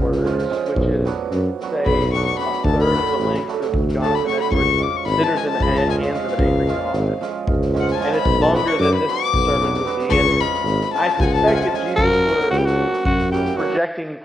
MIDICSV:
0, 0, Header, 1, 6, 480
1, 0, Start_track
1, 0, Tempo, 535236
1, 683, Time_signature, 7, 3, 24, 8
1, 7402, Tempo, 530035
1, 12405, End_track
2, 0, Start_track
2, 0, Title_t, "Violin"
2, 0, Program_c, 0, 40
2, 1669, Note_on_c, 0, 83, 81
2, 1896, Note_off_c, 0, 83, 0
2, 1912, Note_on_c, 0, 85, 86
2, 2017, Note_off_c, 0, 85, 0
2, 2022, Note_on_c, 0, 85, 82
2, 2129, Note_off_c, 0, 85, 0
2, 2147, Note_on_c, 0, 83, 76
2, 2356, Note_off_c, 0, 83, 0
2, 2383, Note_on_c, 0, 81, 84
2, 2495, Note_off_c, 0, 81, 0
2, 2517, Note_on_c, 0, 83, 99
2, 2963, Note_off_c, 0, 83, 0
2, 3602, Note_on_c, 0, 81, 74
2, 3719, Note_on_c, 0, 83, 69
2, 3732, Note_off_c, 0, 81, 0
2, 3827, Note_off_c, 0, 83, 0
2, 3839, Note_on_c, 0, 85, 71
2, 3937, Note_off_c, 0, 85, 0
2, 3948, Note_on_c, 0, 83, 85
2, 4049, Note_off_c, 0, 83, 0
2, 4063, Note_on_c, 0, 85, 101
2, 4325, Note_on_c, 0, 86, 85
2, 4338, Note_off_c, 0, 85, 0
2, 4449, Note_on_c, 0, 85, 81
2, 4463, Note_off_c, 0, 86, 0
2, 4549, Note_off_c, 0, 85, 0
2, 4555, Note_on_c, 0, 83, 92
2, 4693, Note_on_c, 0, 81, 82
2, 4707, Note_off_c, 0, 83, 0
2, 4812, Note_on_c, 0, 80, 86
2, 4826, Note_off_c, 0, 81, 0
2, 4917, Note_off_c, 0, 80, 0
2, 4922, Note_on_c, 0, 81, 81
2, 5042, Note_on_c, 0, 83, 79
2, 5055, Note_off_c, 0, 81, 0
2, 5177, Note_on_c, 0, 81, 86
2, 5191, Note_off_c, 0, 83, 0
2, 5287, Note_off_c, 0, 81, 0
2, 5294, Note_on_c, 0, 80, 75
2, 5340, Note_off_c, 0, 80, 0
2, 5402, Note_on_c, 0, 77, 76
2, 6560, Note_off_c, 0, 77, 0
2, 6991, Note_on_c, 0, 78, 65
2, 7078, Note_off_c, 0, 78, 0
2, 7101, Note_on_c, 0, 80, 68
2, 7113, Note_on_c, 0, 81, 57
2, 7127, Note_off_c, 0, 80, 0
2, 7161, Note_on_c, 0, 80, 67
2, 7175, Note_off_c, 0, 81, 0
2, 7207, Note_on_c, 0, 81, 67
2, 7220, Note_off_c, 0, 80, 0
2, 7306, Note_off_c, 0, 81, 0
2, 7309, Note_on_c, 0, 83, 99
2, 7549, Note_on_c, 0, 81, 95
2, 7562, Note_off_c, 0, 83, 0
2, 7670, Note_off_c, 0, 81, 0
2, 7684, Note_on_c, 0, 83, 80
2, 7782, Note_on_c, 0, 85, 91
2, 7796, Note_off_c, 0, 83, 0
2, 7897, Note_off_c, 0, 85, 0
2, 7907, Note_on_c, 0, 86, 98
2, 8021, Note_off_c, 0, 86, 0
2, 8034, Note_on_c, 0, 83, 80
2, 8158, Note_on_c, 0, 86, 101
2, 8171, Note_off_c, 0, 83, 0
2, 8864, Note_off_c, 0, 86, 0
2, 9077, Note_on_c, 0, 85, 121
2, 9348, Note_on_c, 0, 83, 99
2, 9362, Note_off_c, 0, 85, 0
2, 9827, Note_off_c, 0, 83, 0
2, 9832, Note_on_c, 0, 81, 90
2, 10050, Note_off_c, 0, 81, 0
2, 10078, Note_on_c, 0, 80, 80
2, 10099, Note_on_c, 0, 78, 60
2, 10112, Note_off_c, 0, 80, 0
2, 10140, Note_on_c, 0, 80, 88
2, 10153, Note_off_c, 0, 78, 0
2, 10197, Note_off_c, 0, 80, 0
2, 10203, Note_on_c, 0, 81, 93
2, 10318, Note_on_c, 0, 80, 68
2, 10332, Note_off_c, 0, 81, 0
2, 10332, Note_on_c, 0, 78, 62
2, 10346, Note_off_c, 0, 80, 0
2, 10380, Note_on_c, 0, 80, 77
2, 10394, Note_off_c, 0, 78, 0
2, 10433, Note_off_c, 0, 80, 0
2, 10450, Note_on_c, 0, 80, 79
2, 10495, Note_on_c, 0, 81, 62
2, 10508, Note_off_c, 0, 80, 0
2, 10565, Note_on_c, 0, 80, 67
2, 10579, Note_off_c, 0, 81, 0
2, 10761, Note_off_c, 0, 80, 0
2, 10766, Note_on_c, 0, 66, 93
2, 11222, Note_off_c, 0, 66, 0
2, 11254, Note_on_c, 0, 61, 69
2, 11337, Note_on_c, 0, 64, 60
2, 11351, Note_off_c, 0, 61, 0
2, 11401, Note_on_c, 0, 62, 64
2, 11414, Note_off_c, 0, 64, 0
2, 11741, Note_off_c, 0, 62, 0
2, 11747, Note_on_c, 0, 61, 71
2, 11974, Note_off_c, 0, 61, 0
2, 11990, Note_on_c, 0, 64, 61
2, 12223, Note_on_c, 0, 62, 61
2, 12237, Note_off_c, 0, 64, 0
2, 12405, Note_off_c, 0, 62, 0
2, 12405, End_track
3, 0, Start_track
3, 0, Title_t, "Alto saxophone"
3, 0, Program_c, 1, 65
3, 10758, Note_on_c, 1, 70, 119
3, 11218, Note_off_c, 1, 70, 0
3, 11251, Note_on_c, 1, 66, 108
3, 11316, Note_on_c, 1, 67, 79
3, 11330, Note_off_c, 1, 66, 0
3, 11384, Note_on_c, 1, 66, 94
3, 11398, Note_off_c, 1, 67, 0
3, 11741, Note_off_c, 1, 66, 0
3, 11748, Note_on_c, 1, 66, 97
3, 11975, Note_off_c, 1, 66, 0
3, 11986, Note_on_c, 1, 67, 75
3, 12209, Note_on_c, 1, 66, 89
3, 12223, Note_off_c, 1, 67, 0
3, 12405, Note_off_c, 1, 66, 0
3, 12405, End_track
4, 0, Start_track
4, 0, Title_t, "Hammered dulcimer"
4, 0, Program_c, 2, 15
4, 0, Note_on_c, 2, 53, 65
4, 0, Note_on_c, 2, 56, 54
4, 206, Note_off_c, 2, 53, 0
4, 214, Note_off_c, 2, 56, 0
4, 217, Note_on_c, 2, 53, 84
4, 225, Note_on_c, 2, 56, 63
4, 226, Note_on_c, 2, 61, 71
4, 232, Note_on_c, 2, 65, 90
4, 395, Note_off_c, 2, 61, 0
4, 398, Note_off_c, 2, 65, 0
4, 437, Note_off_c, 2, 53, 0
4, 441, Note_off_c, 2, 56, 0
4, 447, Note_on_c, 2, 53, 84
4, 452, Note_on_c, 2, 56, 76
4, 455, Note_on_c, 2, 61, 71
4, 459, Note_on_c, 2, 65, 81
4, 624, Note_off_c, 2, 61, 0
4, 626, Note_off_c, 2, 65, 0
4, 728, Note_off_c, 2, 53, 0
4, 728, Note_off_c, 2, 56, 0
4, 941, Note_on_c, 2, 54, 80
4, 946, Note_on_c, 2, 59, 73
4, 955, Note_on_c, 2, 62, 71
4, 959, Note_on_c, 2, 66, 72
4, 1115, Note_off_c, 2, 59, 0
4, 1120, Note_off_c, 2, 62, 0
4, 1121, Note_off_c, 2, 66, 0
4, 1433, Note_off_c, 2, 54, 0
4, 1443, Note_on_c, 2, 54, 72
4, 1452, Note_on_c, 2, 59, 61
4, 1453, Note_on_c, 2, 62, 51
4, 1463, Note_on_c, 2, 66, 75
4, 1613, Note_off_c, 2, 59, 0
4, 1614, Note_off_c, 2, 62, 0
4, 1619, Note_off_c, 2, 66, 0
4, 1910, Note_off_c, 2, 54, 0
4, 1920, Note_on_c, 2, 54, 64
4, 1922, Note_on_c, 2, 59, 58
4, 1931, Note_on_c, 2, 62, 64
4, 1934, Note_on_c, 2, 66, 77
4, 2085, Note_off_c, 2, 59, 0
4, 2090, Note_off_c, 2, 62, 0
4, 2091, Note_off_c, 2, 66, 0
4, 2131, Note_off_c, 2, 54, 0
4, 2141, Note_on_c, 2, 54, 69
4, 2143, Note_on_c, 2, 59, 64
4, 2150, Note_on_c, 2, 62, 56
4, 2159, Note_on_c, 2, 66, 76
4, 2310, Note_off_c, 2, 59, 0
4, 2313, Note_off_c, 2, 62, 0
4, 2318, Note_off_c, 2, 66, 0
4, 2412, Note_off_c, 2, 54, 0
4, 2630, Note_on_c, 2, 54, 66
4, 2638, Note_on_c, 2, 57, 52
4, 2643, Note_on_c, 2, 62, 56
4, 2643, Note_on_c, 2, 66, 78
4, 2803, Note_off_c, 2, 57, 0
4, 2805, Note_off_c, 2, 66, 0
4, 2806, Note_off_c, 2, 62, 0
4, 3106, Note_off_c, 2, 54, 0
4, 3117, Note_on_c, 2, 54, 72
4, 3122, Note_on_c, 2, 57, 70
4, 3125, Note_on_c, 2, 62, 68
4, 3133, Note_on_c, 2, 66, 69
4, 3290, Note_off_c, 2, 57, 0
4, 3291, Note_off_c, 2, 62, 0
4, 3295, Note_off_c, 2, 66, 0
4, 3583, Note_off_c, 2, 54, 0
4, 3593, Note_on_c, 2, 54, 72
4, 3595, Note_on_c, 2, 57, 63
4, 3601, Note_on_c, 2, 62, 56
4, 3607, Note_on_c, 2, 66, 60
4, 3763, Note_off_c, 2, 57, 0
4, 3766, Note_off_c, 2, 62, 0
4, 3769, Note_off_c, 2, 66, 0
4, 3804, Note_off_c, 2, 54, 0
4, 3814, Note_on_c, 2, 54, 64
4, 3822, Note_on_c, 2, 57, 56
4, 3822, Note_on_c, 2, 62, 56
4, 3828, Note_on_c, 2, 66, 67
4, 3990, Note_off_c, 2, 62, 0
4, 3991, Note_off_c, 2, 57, 0
4, 3993, Note_off_c, 2, 66, 0
4, 4095, Note_off_c, 2, 54, 0
4, 4293, Note_on_c, 2, 53, 67
4, 4297, Note_on_c, 2, 56, 61
4, 4308, Note_on_c, 2, 61, 66
4, 4311, Note_on_c, 2, 65, 71
4, 4479, Note_off_c, 2, 61, 0
4, 4480, Note_off_c, 2, 65, 0
4, 4775, Note_off_c, 2, 53, 0
4, 4780, Note_off_c, 2, 56, 0
4, 4786, Note_on_c, 2, 53, 56
4, 4791, Note_on_c, 2, 56, 52
4, 4796, Note_on_c, 2, 61, 54
4, 4804, Note_on_c, 2, 65, 54
4, 4967, Note_off_c, 2, 61, 0
4, 4971, Note_off_c, 2, 65, 0
4, 5249, Note_off_c, 2, 53, 0
4, 5255, Note_off_c, 2, 56, 0
4, 5260, Note_on_c, 2, 53, 61
4, 5265, Note_on_c, 2, 56, 67
4, 5272, Note_on_c, 2, 65, 70
4, 5273, Note_on_c, 2, 61, 63
4, 5441, Note_off_c, 2, 65, 0
4, 5442, Note_off_c, 2, 61, 0
4, 5480, Note_off_c, 2, 53, 0
4, 5491, Note_on_c, 2, 53, 64
4, 5493, Note_off_c, 2, 56, 0
4, 5503, Note_on_c, 2, 56, 60
4, 5511, Note_on_c, 2, 61, 53
4, 5512, Note_on_c, 2, 65, 74
4, 5675, Note_off_c, 2, 61, 0
4, 5675, Note_off_c, 2, 65, 0
4, 5970, Note_off_c, 2, 53, 0
4, 5975, Note_off_c, 2, 56, 0
4, 5981, Note_on_c, 2, 53, 89
4, 5986, Note_on_c, 2, 56, 72
4, 5993, Note_on_c, 2, 61, 70
4, 6000, Note_on_c, 2, 65, 87
4, 6161, Note_off_c, 2, 61, 0
4, 6164, Note_off_c, 2, 65, 0
4, 6453, Note_off_c, 2, 53, 0
4, 6459, Note_off_c, 2, 56, 0
4, 6464, Note_on_c, 2, 53, 80
4, 6470, Note_on_c, 2, 56, 63
4, 6474, Note_on_c, 2, 61, 60
4, 6478, Note_on_c, 2, 65, 73
4, 6645, Note_off_c, 2, 61, 0
4, 6647, Note_off_c, 2, 65, 0
4, 6927, Note_off_c, 2, 53, 0
4, 6927, Note_off_c, 2, 56, 0
4, 6937, Note_on_c, 2, 53, 67
4, 6938, Note_on_c, 2, 56, 69
4, 6945, Note_on_c, 2, 61, 72
4, 6949, Note_on_c, 2, 65, 74
4, 7115, Note_off_c, 2, 61, 0
4, 7117, Note_off_c, 2, 65, 0
4, 7148, Note_off_c, 2, 53, 0
4, 7158, Note_on_c, 2, 53, 71
4, 7159, Note_off_c, 2, 56, 0
4, 7170, Note_on_c, 2, 56, 64
4, 7174, Note_on_c, 2, 61, 61
4, 7175, Note_on_c, 2, 65, 66
4, 7344, Note_off_c, 2, 61, 0
4, 7344, Note_off_c, 2, 65, 0
4, 7450, Note_off_c, 2, 53, 0
4, 7450, Note_off_c, 2, 56, 0
4, 7646, Note_on_c, 2, 54, 61
4, 7647, Note_on_c, 2, 59, 67
4, 7653, Note_on_c, 2, 62, 63
4, 7660, Note_on_c, 2, 66, 80
4, 7827, Note_off_c, 2, 59, 0
4, 7830, Note_off_c, 2, 62, 0
4, 7834, Note_off_c, 2, 66, 0
4, 8136, Note_off_c, 2, 54, 0
4, 8147, Note_on_c, 2, 54, 63
4, 8154, Note_on_c, 2, 59, 53
4, 8160, Note_on_c, 2, 62, 50
4, 8163, Note_on_c, 2, 66, 68
4, 8326, Note_off_c, 2, 59, 0
4, 8329, Note_off_c, 2, 62, 0
4, 8330, Note_off_c, 2, 66, 0
4, 8614, Note_off_c, 2, 54, 0
4, 8624, Note_on_c, 2, 54, 65
4, 8627, Note_on_c, 2, 59, 57
4, 8630, Note_on_c, 2, 62, 57
4, 8635, Note_on_c, 2, 66, 73
4, 8799, Note_off_c, 2, 59, 0
4, 8801, Note_off_c, 2, 62, 0
4, 8803, Note_off_c, 2, 66, 0
4, 8836, Note_off_c, 2, 54, 0
4, 8847, Note_on_c, 2, 54, 84
4, 8856, Note_on_c, 2, 59, 77
4, 8857, Note_on_c, 2, 62, 67
4, 8869, Note_on_c, 2, 66, 91
4, 9028, Note_off_c, 2, 59, 0
4, 9029, Note_off_c, 2, 62, 0
4, 9035, Note_off_c, 2, 66, 0
4, 9136, Note_off_c, 2, 54, 0
4, 9340, Note_on_c, 2, 53, 61
4, 9345, Note_on_c, 2, 56, 65
4, 9351, Note_on_c, 2, 61, 64
4, 9354, Note_on_c, 2, 65, 84
4, 9521, Note_off_c, 2, 61, 0
4, 9523, Note_off_c, 2, 65, 0
4, 9819, Note_off_c, 2, 53, 0
4, 9826, Note_off_c, 2, 56, 0
4, 9830, Note_on_c, 2, 53, 66
4, 9837, Note_on_c, 2, 56, 49
4, 9838, Note_on_c, 2, 61, 57
4, 9843, Note_on_c, 2, 65, 65
4, 10009, Note_off_c, 2, 61, 0
4, 10012, Note_off_c, 2, 65, 0
4, 10296, Note_off_c, 2, 53, 0
4, 10298, Note_off_c, 2, 56, 0
4, 10305, Note_on_c, 2, 53, 65
4, 10309, Note_on_c, 2, 56, 61
4, 10312, Note_on_c, 2, 61, 61
4, 10320, Note_on_c, 2, 65, 77
4, 10481, Note_off_c, 2, 61, 0
4, 10486, Note_off_c, 2, 65, 0
4, 10516, Note_off_c, 2, 53, 0
4, 10522, Note_off_c, 2, 56, 0
4, 10527, Note_on_c, 2, 53, 70
4, 10533, Note_on_c, 2, 56, 59
4, 10537, Note_on_c, 2, 61, 61
4, 10543, Note_on_c, 2, 65, 75
4, 10709, Note_off_c, 2, 61, 0
4, 10712, Note_off_c, 2, 65, 0
4, 10817, Note_off_c, 2, 53, 0
4, 10817, Note_off_c, 2, 56, 0
4, 11024, Note_on_c, 2, 54, 63
4, 11034, Note_on_c, 2, 58, 52
4, 11038, Note_on_c, 2, 61, 54
4, 11050, Note_on_c, 2, 66, 63
4, 11202, Note_off_c, 2, 58, 0
4, 11204, Note_off_c, 2, 61, 0
4, 11210, Note_off_c, 2, 66, 0
4, 11503, Note_off_c, 2, 54, 0
4, 11514, Note_on_c, 2, 54, 50
4, 11519, Note_on_c, 2, 58, 51
4, 11523, Note_on_c, 2, 61, 45
4, 11529, Note_on_c, 2, 66, 56
4, 11688, Note_off_c, 2, 58, 0
4, 11690, Note_off_c, 2, 61, 0
4, 11693, Note_off_c, 2, 66, 0
4, 11977, Note_off_c, 2, 54, 0
4, 11988, Note_on_c, 2, 54, 67
4, 11992, Note_on_c, 2, 58, 53
4, 11995, Note_on_c, 2, 61, 68
4, 12005, Note_on_c, 2, 66, 69
4, 12160, Note_off_c, 2, 58, 0
4, 12161, Note_off_c, 2, 61, 0
4, 12166, Note_off_c, 2, 66, 0
4, 12201, Note_off_c, 2, 54, 0
4, 12212, Note_on_c, 2, 54, 67
4, 12221, Note_on_c, 2, 58, 60
4, 12223, Note_on_c, 2, 61, 53
4, 12230, Note_on_c, 2, 66, 79
4, 12388, Note_off_c, 2, 58, 0
4, 12389, Note_off_c, 2, 61, 0
4, 12392, Note_off_c, 2, 66, 0
4, 12405, Note_off_c, 2, 54, 0
4, 12405, End_track
5, 0, Start_track
5, 0, Title_t, "Tuba"
5, 0, Program_c, 3, 58
5, 0, Note_on_c, 3, 37, 79
5, 403, Note_off_c, 3, 37, 0
5, 675, Note_on_c, 3, 35, 98
5, 972, Note_off_c, 3, 35, 0
5, 1177, Note_on_c, 3, 42, 90
5, 1330, Note_off_c, 3, 42, 0
5, 1671, Note_on_c, 3, 35, 96
5, 2091, Note_off_c, 3, 35, 0
5, 2372, Note_on_c, 3, 38, 109
5, 2665, Note_off_c, 3, 38, 0
5, 2865, Note_on_c, 3, 33, 91
5, 3017, Note_off_c, 3, 33, 0
5, 3347, Note_on_c, 3, 38, 75
5, 3769, Note_off_c, 3, 38, 0
5, 4050, Note_on_c, 3, 37, 94
5, 4343, Note_off_c, 3, 37, 0
5, 4538, Note_on_c, 3, 32, 90
5, 4692, Note_off_c, 3, 32, 0
5, 5022, Note_on_c, 3, 37, 84
5, 5445, Note_off_c, 3, 37, 0
5, 5728, Note_on_c, 3, 37, 110
5, 6021, Note_off_c, 3, 37, 0
5, 6216, Note_on_c, 3, 32, 98
5, 6370, Note_off_c, 3, 32, 0
5, 6708, Note_on_c, 3, 37, 87
5, 7127, Note_off_c, 3, 37, 0
5, 7402, Note_on_c, 3, 35, 110
5, 7698, Note_off_c, 3, 35, 0
5, 7889, Note_on_c, 3, 42, 113
5, 8046, Note_off_c, 3, 42, 0
5, 8379, Note_on_c, 3, 35, 81
5, 8804, Note_off_c, 3, 35, 0
5, 9074, Note_on_c, 3, 37, 117
5, 9373, Note_off_c, 3, 37, 0
5, 9560, Note_on_c, 3, 32, 100
5, 9720, Note_off_c, 3, 32, 0
5, 10057, Note_on_c, 3, 37, 99
5, 10482, Note_off_c, 3, 37, 0
5, 10766, Note_on_c, 3, 42, 89
5, 11060, Note_off_c, 3, 42, 0
5, 11258, Note_on_c, 3, 37, 103
5, 11551, Note_off_c, 3, 37, 0
5, 11749, Note_on_c, 3, 42, 87
5, 12168, Note_off_c, 3, 42, 0
5, 12405, End_track
6, 0, Start_track
6, 0, Title_t, "Drums"
6, 105, Note_on_c, 9, 38, 24
6, 195, Note_off_c, 9, 38, 0
6, 228, Note_on_c, 9, 38, 26
6, 317, Note_off_c, 9, 38, 0
6, 344, Note_on_c, 9, 38, 27
6, 433, Note_off_c, 9, 38, 0
6, 464, Note_on_c, 9, 38, 28
6, 553, Note_off_c, 9, 38, 0
6, 579, Note_on_c, 9, 38, 23
6, 669, Note_off_c, 9, 38, 0
6, 686, Note_on_c, 9, 36, 83
6, 776, Note_off_c, 9, 36, 0
6, 944, Note_on_c, 9, 38, 24
6, 1033, Note_off_c, 9, 38, 0
6, 1175, Note_on_c, 9, 38, 26
6, 1264, Note_off_c, 9, 38, 0
6, 1439, Note_on_c, 9, 38, 23
6, 1529, Note_off_c, 9, 38, 0
6, 1671, Note_on_c, 9, 36, 80
6, 1760, Note_off_c, 9, 36, 0
6, 1793, Note_on_c, 9, 38, 24
6, 1882, Note_off_c, 9, 38, 0
6, 1916, Note_on_c, 9, 38, 29
6, 2006, Note_off_c, 9, 38, 0
6, 2025, Note_on_c, 9, 38, 25
6, 2115, Note_off_c, 9, 38, 0
6, 2138, Note_on_c, 9, 38, 28
6, 2227, Note_off_c, 9, 38, 0
6, 2260, Note_on_c, 9, 38, 23
6, 2350, Note_off_c, 9, 38, 0
6, 2372, Note_on_c, 9, 36, 87
6, 2461, Note_off_c, 9, 36, 0
6, 2497, Note_on_c, 9, 38, 25
6, 2586, Note_off_c, 9, 38, 0
6, 2630, Note_on_c, 9, 38, 29
6, 2720, Note_off_c, 9, 38, 0
6, 2743, Note_on_c, 9, 38, 24
6, 2833, Note_off_c, 9, 38, 0
6, 2866, Note_on_c, 9, 38, 22
6, 2956, Note_off_c, 9, 38, 0
6, 2997, Note_on_c, 9, 38, 28
6, 3087, Note_off_c, 9, 38, 0
6, 3124, Note_on_c, 9, 38, 25
6, 3214, Note_off_c, 9, 38, 0
6, 3239, Note_on_c, 9, 38, 25
6, 3328, Note_off_c, 9, 38, 0
6, 3352, Note_on_c, 9, 36, 84
6, 3442, Note_off_c, 9, 36, 0
6, 3486, Note_on_c, 9, 38, 24
6, 3576, Note_off_c, 9, 38, 0
6, 3609, Note_on_c, 9, 38, 24
6, 3698, Note_off_c, 9, 38, 0
6, 3724, Note_on_c, 9, 38, 22
6, 3814, Note_off_c, 9, 38, 0
6, 3835, Note_on_c, 9, 38, 25
6, 3925, Note_off_c, 9, 38, 0
6, 3951, Note_on_c, 9, 38, 23
6, 4041, Note_off_c, 9, 38, 0
6, 4052, Note_on_c, 9, 36, 74
6, 4142, Note_off_c, 9, 36, 0
6, 4314, Note_on_c, 9, 38, 20
6, 4404, Note_off_c, 9, 38, 0
6, 4544, Note_on_c, 9, 38, 24
6, 4633, Note_off_c, 9, 38, 0
6, 4797, Note_on_c, 9, 38, 25
6, 4886, Note_off_c, 9, 38, 0
6, 5025, Note_on_c, 9, 36, 76
6, 5115, Note_off_c, 9, 36, 0
6, 5154, Note_on_c, 9, 38, 24
6, 5244, Note_off_c, 9, 38, 0
6, 5276, Note_on_c, 9, 38, 24
6, 5366, Note_off_c, 9, 38, 0
6, 5397, Note_on_c, 9, 38, 30
6, 5486, Note_off_c, 9, 38, 0
6, 5503, Note_on_c, 9, 38, 33
6, 5593, Note_off_c, 9, 38, 0
6, 5627, Note_on_c, 9, 38, 30
6, 5716, Note_off_c, 9, 38, 0
6, 5729, Note_on_c, 9, 36, 96
6, 5819, Note_off_c, 9, 36, 0
6, 5987, Note_on_c, 9, 38, 24
6, 6077, Note_off_c, 9, 38, 0
6, 6214, Note_on_c, 9, 38, 27
6, 6303, Note_off_c, 9, 38, 0
6, 6473, Note_on_c, 9, 38, 29
6, 6563, Note_off_c, 9, 38, 0
6, 6703, Note_on_c, 9, 36, 98
6, 6793, Note_off_c, 9, 36, 0
6, 6829, Note_on_c, 9, 38, 23
6, 6918, Note_off_c, 9, 38, 0
6, 6951, Note_on_c, 9, 38, 25
6, 7041, Note_off_c, 9, 38, 0
6, 7063, Note_on_c, 9, 38, 28
6, 7153, Note_off_c, 9, 38, 0
6, 7177, Note_on_c, 9, 38, 34
6, 7267, Note_off_c, 9, 38, 0
6, 7285, Note_on_c, 9, 38, 28
6, 7375, Note_off_c, 9, 38, 0
6, 7402, Note_on_c, 9, 36, 86
6, 7493, Note_off_c, 9, 36, 0
6, 7663, Note_on_c, 9, 38, 25
6, 7754, Note_off_c, 9, 38, 0
6, 7900, Note_on_c, 9, 38, 26
6, 7990, Note_off_c, 9, 38, 0
6, 8152, Note_on_c, 9, 38, 28
6, 8243, Note_off_c, 9, 38, 0
6, 8382, Note_on_c, 9, 36, 81
6, 8473, Note_off_c, 9, 36, 0
6, 8509, Note_on_c, 9, 38, 26
6, 8599, Note_off_c, 9, 38, 0
6, 8629, Note_on_c, 9, 38, 24
6, 8719, Note_off_c, 9, 38, 0
6, 8745, Note_on_c, 9, 38, 30
6, 8836, Note_off_c, 9, 38, 0
6, 8854, Note_on_c, 9, 38, 28
6, 8944, Note_off_c, 9, 38, 0
6, 8974, Note_on_c, 9, 38, 22
6, 9065, Note_off_c, 9, 38, 0
6, 9088, Note_on_c, 9, 36, 74
6, 9178, Note_off_c, 9, 36, 0
6, 9220, Note_on_c, 9, 38, 23
6, 9311, Note_off_c, 9, 38, 0
6, 9349, Note_on_c, 9, 38, 25
6, 9440, Note_off_c, 9, 38, 0
6, 9468, Note_on_c, 9, 38, 29
6, 9558, Note_off_c, 9, 38, 0
6, 9578, Note_on_c, 9, 38, 26
6, 9669, Note_off_c, 9, 38, 0
6, 9715, Note_on_c, 9, 38, 24
6, 9806, Note_off_c, 9, 38, 0
6, 9840, Note_on_c, 9, 38, 28
6, 9931, Note_off_c, 9, 38, 0
6, 9958, Note_on_c, 9, 38, 25
6, 10048, Note_off_c, 9, 38, 0
6, 10069, Note_on_c, 9, 36, 91
6, 10159, Note_off_c, 9, 36, 0
6, 10198, Note_on_c, 9, 38, 27
6, 10289, Note_off_c, 9, 38, 0
6, 10319, Note_on_c, 9, 38, 25
6, 10409, Note_off_c, 9, 38, 0
6, 10436, Note_on_c, 9, 38, 26
6, 10527, Note_off_c, 9, 38, 0
6, 10556, Note_on_c, 9, 38, 35
6, 10647, Note_off_c, 9, 38, 0
6, 10668, Note_on_c, 9, 38, 22
6, 10759, Note_off_c, 9, 38, 0
6, 10775, Note_on_c, 9, 36, 80
6, 10866, Note_off_c, 9, 36, 0
6, 10904, Note_on_c, 9, 38, 29
6, 10995, Note_off_c, 9, 38, 0
6, 11039, Note_on_c, 9, 38, 30
6, 11129, Note_off_c, 9, 38, 0
6, 11151, Note_on_c, 9, 38, 30
6, 11241, Note_off_c, 9, 38, 0
6, 11270, Note_on_c, 9, 38, 24
6, 11360, Note_off_c, 9, 38, 0
6, 11397, Note_on_c, 9, 38, 28
6, 11488, Note_off_c, 9, 38, 0
6, 11638, Note_on_c, 9, 38, 23
6, 11728, Note_off_c, 9, 38, 0
6, 11748, Note_on_c, 9, 36, 88
6, 11839, Note_off_c, 9, 36, 0
6, 11865, Note_on_c, 9, 38, 22
6, 11955, Note_off_c, 9, 38, 0
6, 11995, Note_on_c, 9, 38, 29
6, 12085, Note_off_c, 9, 38, 0
6, 12106, Note_on_c, 9, 38, 24
6, 12197, Note_off_c, 9, 38, 0
6, 12223, Note_on_c, 9, 38, 30
6, 12313, Note_off_c, 9, 38, 0
6, 12405, End_track
0, 0, End_of_file